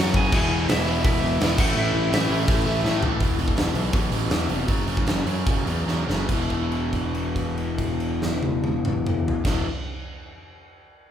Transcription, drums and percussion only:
0.14 kick
0.32 kick, crash
0.69 snare, open hi-hat
1.05 kick, open hi-hat
1.41 snare, open hi-hat
1.58 kick, crash
2.13 snare, open hi-hat
2.48 kick, open hi-hat
2.85 snare
3.03 floor tom
3.20 kick, open hi-hat
3.39 open hi-hat
3.48 kick
3.57 snare, open hi-hat
3.75 open hi-hat
3.93 kick, open hi-hat
4.12 open hi-hat
4.30 snare, open hi-hat
4.49 open hi-hat
4.68 kick, open hi-hat
4.87 open hi-hat
4.97 kick
5.07 snare, open hi-hat
5.27 open hi-hat
5.47 kick, open hi-hat
5.67 open hi-hat
5.88 snare
6.10 snare
6.29 kick, crash
6.50 kick, crash
6.72 crash
6.93 kick, crash
7.15 crash
7.36 kick, crash
7.58 crash
7.78 kick, crash
8.00 crash
8.22 snare
8.43 high tom
8.64 high tom
8.85 mid tom
9.06 mid tom
9.28 floor tom
9.45 kick, snare, crash

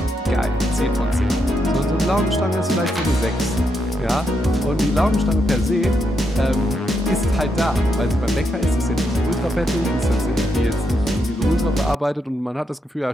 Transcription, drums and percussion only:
0.00 kick
0.08 open hi-hat, shaker
0.17 closed hi-hat
0.25 kick, closed hi-hat
0.35 closed hi-hat
0.43 closed hi-hat, shaker
0.60 snare, closed hi-hat
0.70 snare
0.78 open hi-hat, shaker
0.95 closed hi-hat
1.13 kick, closed hi-hat, shaker
1.30 snare, closed hi-hat
1.40 kick
1.47 open hi-hat, shaker
1.57 closed hi-hat
1.65 closed hi-hat
1.74 snare, closed hi-hat
1.82 closed hi-hat, shaker
2.00 snare, closed hi-hat
2.17 open hi-hat, shaker
2.27 closed hi-hat, shaker
2.35 closed hi-hat
2.52 closed hi-hat, shaker
2.70 snare, closed hi-hat
2.79 shaker
2.87 clap, open hi-hat, shaker
2.97 clap, closed hi-hat
3.05 kick, closed hi-hat, crash, ride
3.14 closed hi-hat, shaker
3.22 closed hi-hat, shaker
3.40 snare, closed hi-hat, ride
3.49 snare
3.57 kick, open hi-hat, shaker
3.66 shaker
3.75 closed hi-hat, ride
3.92 closed hi-hat, shaker
4.09 snare, closed hi-hat, ride
4.19 shaker
4.27 open hi-hat, shaker
4.44 kick, closed hi-hat, ride
4.54 snare, closed hi-hat, shaker
4.62 closed hi-hat, shaker
4.79 snare, closed hi-hat, ride
4.97 kick, open hi-hat, shaker
5.06 shaker
5.14 closed hi-hat, ride
5.31 kick, closed hi-hat, shaker
5.49 snare, closed hi-hat, ride
5.58 kick, shaker
5.66 open hi-hat, shaker
5.83 kick, closed hi-hat, ride
5.93 closed hi-hat, shaker
6.01 closed hi-hat, shaker
6.18 snare, closed hi-hat, ride
6.28 snare
6.36 kick, open hi-hat, shaker
6.45 shaker
6.53 closed hi-hat, ride
6.71 closed hi-hat, shaker
6.88 snare, closed hi-hat, ride
6.98 shaker
7.06 open hi-hat, shaker
7.23 kick, closed hi-hat, ride
7.33 snare, closed hi-hat, shaker
7.41 closed hi-hat, shaker
7.58 snare, closed hi-hat, ride
7.76 kick, open hi-hat, shaker
7.85 shaker
7.93 closed hi-hat, ride
8.11 kick, closed hi-hat, shaker
8.28 snare, closed hi-hat, ride
8.37 kick, shaker
8.45 open hi-hat, shaker
8.63 kick, closed hi-hat, ride
8.72 closed hi-hat, shaker
8.80 closed hi-hat, shaker
8.98 snare, closed hi-hat, ride
9.07 snare
9.15 kick, open hi-hat, shaker
9.24 shaker
9.32 closed hi-hat, ride
9.50 closed hi-hat, shaker
9.67 snare, closed hi-hat, ride
9.77 shaker
9.85 open hi-hat, shaker
10.02 kick, closed hi-hat, ride
10.12 snare, closed hi-hat, shaker
10.20 closed hi-hat, shaker
10.37 snare, closed hi-hat, ride
10.55 kick, open hi-hat, shaker
10.64 shaker
10.72 closed hi-hat, ride
10.90 kick, closed hi-hat, shaker
11.07 snare, closed hi-hat, ride
11.16 kick, shaker
11.24 open hi-hat, shaker
11.42 kick, closed hi-hat, ride
11.51 closed hi-hat, shaker
11.59 closed hi-hat, shaker
11.77 snare, closed hi-hat, ride
11.86 snare

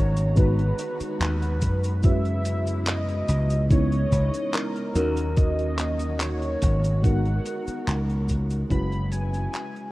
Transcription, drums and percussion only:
0.17 closed hi-hat, cabasa
0.36 kick, closed hi-hat, cabasa
0.59 closed hi-hat
0.79 closed hi-hat, cabasa
1.00 closed hi-hat, cabasa
1.21 clap, closed hi-hat, cabasa
1.42 closed hi-hat
1.61 kick, closed hi-hat, cabasa
1.84 closed hi-hat, cabasa
2.03 kick, closed hi-hat, cabasa
2.25 closed hi-hat
2.45 closed hi-hat, cabasa
2.67 closed hi-hat, cabasa
2.87 clap, closed hi-hat, cabasa
3.09 closed hi-hat
3.28 closed hi-hat, cabasa
3.50 closed hi-hat, cabasa
3.71 kick, closed hi-hat, cabasa
3.92 closed hi-hat
4.12 kick, closed hi-hat, cabasa
4.34 closed hi-hat, cabasa
4.53 clap, closed hi-hat, cabasa
4.76 closed hi-hat
4.96 closed hi-hat, cabasa
5.17 closed hi-hat, cabasa
5.37 kick, closed hi-hat, cabasa
5.59 closed hi-hat
5.78 clap, closed hi-hat, cabasa
5.99 closed hi-hat, cabasa
6.20 clap, closed hi-hat, cabasa
6.42 closed hi-hat
6.62 kick, closed hi-hat, cabasa
6.84 closed hi-hat, cabasa
7.04 kick, closed hi-hat, cabasa
7.25 closed hi-hat
7.45 closed hi-hat, cabasa
7.67 closed hi-hat, cabasa
7.88 clap, closed hi-hat, cabasa
8.10 closed hi-hat
8.29 kick, closed hi-hat, cabasa
8.50 closed hi-hat, cabasa
8.70 kick, closed hi-hat, cabasa
8.92 closed hi-hat
9.12 closed hi-hat, cabasa
9.34 closed hi-hat, cabasa
9.53 clap, closed hi-hat, cabasa
9.76 closed hi-hat

